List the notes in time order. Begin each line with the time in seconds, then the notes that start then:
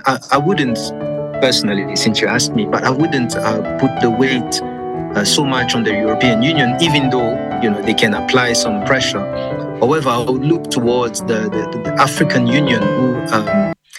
0.34 D3 F#5
0.51 A4
0.68 A3 C#5
0.85 D4
1.00 D3 D5
1.17 A4
1.34 A3 E5
1.50 D4
1.67 C#3
1.84 E4
2.00 C#4
2.17 A3
2.34 D3
2.51 F#4
2.67 A3
2.84 D4
3.00 E3 G5
3.16 E4
3.32 G3 D5
3.49 B3
3.65 E3 E5
3.81 E4 G5
3.97 G3 F#5
4.14 B3
4.30 D#3
4.47 F#4
4.62 B3
4.78 F#4
4.94 E3
5.10 G4
5.27 B3
5.42 E4
5.58 B3 G5
5.75 G4
5.90 D4 D5
6.07 G4 F#5
6.23 C3 E5
6.39 E4
6.55 G3 F#5
6.71 C4
6.86 D3 A5
7.03 D4 F#5
7.19 A3 E5
7.36 C4
7.51 G3 F#5
7.67 G4
7.84 B3 G5
8.00 D4
8.15 B3 G5
8.32 G4
8.48 B3 D5
8.65 D4 F#5
8.81 C3 E5
8.99 E4 E5
9.15 C4 D5
9.33 G3 C5
9.50 D3 B4
9.68 G4
9.84 G3
10.01 D4
10.17 D3
10.35 F#4
10.52 A3
10.69 D4
10.86 G3
11.20 F#3
11.52 E3 B4
11.85 D3 E5
12.17 F#3 D5
12.49 E3 C5
12.67 B4
12.81 D3 C5
13.15 E3
13.47 G3 E5
13.63 E3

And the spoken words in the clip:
I, I, wouldn't personally, since you asked me, but I wouldn't uh, put the weight uh, so much on the European Union, even though you know they can apply some pressure. However, I would look towards the the, the African Union, who um,